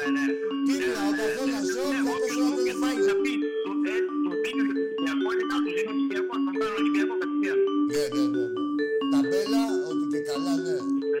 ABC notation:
X:1
M:5/4
L:1/8
Q:1/4=134
K:D
V:1 name="Vibraphone"
C A C F D A C F C A | D F D G D A D F D A | C A C F D A C F C A | D F D G D A D F D A |
C A C F D A C F C A |]